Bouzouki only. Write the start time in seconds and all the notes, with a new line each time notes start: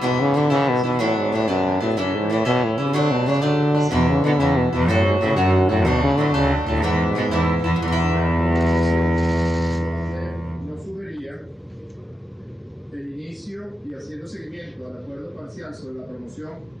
0.01 G#2 E3 B3 E4
0.34 G#2 E3 B3 E4
0.50 G#2 E3 B3 E4
0.84 E3 B3 E4
0.99 A2 F#3 B3 D4
1.32 A2 F#3 B3 D4
1.48 A2 F#3 B3 D4
1.80 F#3 B3 D4
1.97 A2 E3 C#4 E4
2.30 A2 E3 C#4 E4
2.45 A2 E3 C#4 E4
2.78 E3 C#4 E4
2.93 A2 F#3 A3 D4
3.26 A2 F#3 A3 D4
3.42 A2 F#3 A3 D4
3.75 F#3 A3 D4
3.91 G#2 E3 B3 E4
4.24 G#2 E3 B3 E4
4.40 G#2 E3 B3 E4
4.73 E3 B3 E4
4.88 A2 F#3 C#4 F#4
5.21 A2 F#3 C#4 F#4
5.36 A2 F#3 C#4 F#4
5.69 F#3 C#4 F#4
5.85 A2 F#3 A3 D4
6.18 A2 F#3 A3 D4
6.34 A2 F#3 A3 D4
6.66 F#3 A3 D4
6.82 G#2 E3 B3 E4
7.15 G#2 E3 B3 E4
7.31 G#2 E3 B3 E4
7.64 E3 B3 E4
7.76 G#2
7.82 E3
7.88 B3
7.92 E4